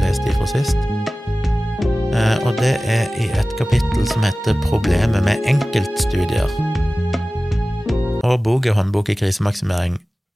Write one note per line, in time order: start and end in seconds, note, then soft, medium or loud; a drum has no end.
0.00 0.37 C2 medium
0.00 1.77 A#3 medium
0.00 1.77 D#4 medium
0.00 1.78 G#4 medium
0.00 1.79 G#4 medium
0.00 1.78 A#4 medium
0.00 1.80 C5 medium
0.00 1.78 G#5 medium
0.30 kick medium
0.30 closed hi-hat medium
0.68 0.84 G#1 medium
0.68 kick medium
0.68 closed hi-hat medium
0.90 1.02 G#2 medium
1.06 cross-stick loud
1.06 closed hi-hat medium
1.27 1.40 G#1 medium
1.44 1.73 A1 medium
1.44 kick medium
1.44 closed hi-hat medium
1.79 2.26 A#1 medium
1.79 4.80 G#3 medium
1.79 4.81 D4 medium
1.79 4.82 F4 medium
1.79 3.31 G4 medium
1.79 3.31 G5 medium
1.79 kick loud
1.79 closed hi-hat medium
1.84 4.83 G4 medium
1.84 4.84 C5 medium
2.20 closed hi-hat medium
2.41 closed hi-hat soft
2.58 cross-stick medium
2.58 closed hi-hat medium
2.78 closed hi-hat soft
2.96 closed hi-hat medium
3.34 4.83 A#4 medium
3.34 4.83 A#5 medium
3.34 kick medium
3.34 closed hi-hat medium
3.72 3.88 D2 medium
3.72 kick medium
3.72 closed hi-hat medium
3.92 4.06 A#2 medium
3.92 kick medium
4.10 cross-stick medium
4.10 closed hi-hat medium
4.48 4.77 D2 medium
4.48 closed hi-hat medium
4.82 5.30 D#2 medium
4.82 7.84 A#3 medium
4.82 7.85 D#4 medium
4.82 7.86 F4 medium
4.82 7.86 G#4 medium
4.82 7.86 G#5 medium
4.82 kick loud
4.82 closed hi-hat medium
4.87 7.87 G#4 medium
4.87 7.87 C#5 medium
5.23 closed hi-hat medium
5.44 closed hi-hat soft
5.61 cross-stick medium
5.61 closed hi-hat medium
5.81 closed hi-hat soft
5.98 kick medium
5.98 closed hi-hat medium
6.20 cross-stick soft
6.37 kick medium
6.37 closed hi-hat medium
6.59 6.72 D#3 medium
6.75 6.91 D#2 medium
6.75 kick medium
6.75 closed hi-hat medium
6.97 7.25 F2 medium
7.13 cross-stick loud
7.13 closed hi-hat medium
7.35 7.48 F1 medium
7.51 7.80 A1 medium
7.51 kick medium
7.51 closed hi-hat medium
7.86 8.21 A#3 medium
7.86 8.21 C#4 medium
7.86 8.21 F4 medium
7.86 kick loud
7.86 closed hi-hat medium
7.90 8.21 A#1 medium
7.90 8.21 G4 medium
7.90 8.21 A#4 medium
7.90 8.21 C5 medium
7.90 8.21 A#5 medium